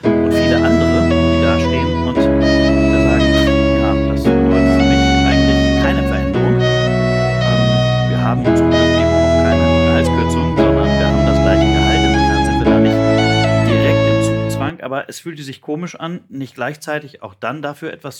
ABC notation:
X:1
M:4/4
L:1/16
Q:1/4=114
K:E
V:1 name="Violin"
z2 d2 e4 c4 B3 z | z2 d2 e4 d2 c4 z2 | z2 e2 f4 d4 c3 z | z2 d2 e4 d6 z2 |
z2 d2 e4 c4 B3 z | z2 d2 e4 f4 g3 z | z3/2 f/2 e2 f2 e2 c6 z2 |]
V:2 name="String section"
[G,B,E]16 | [G,CE]16 | [^A,CF]16 | [D,B,F]16 |
[B,EG]16 | [CEG]16 | [CEA]16 |]
V:3 name="Nylon-string guitar" clef=bass
[B,,E,G,B,E]16 | [C,E,G,CE]16 | [C,F,^A,CF]16 | [B,,F,B,F]16 |
[B,,E,G,B,E]16 | [C,E,G,CE]16 | [E,A,CE]16 |]
V:4 name="Double bass" clef=bass
E,,16 | C,,16 | C,,16 | B,,,16 |
E,,16 | C,,16 | A,,,16 |]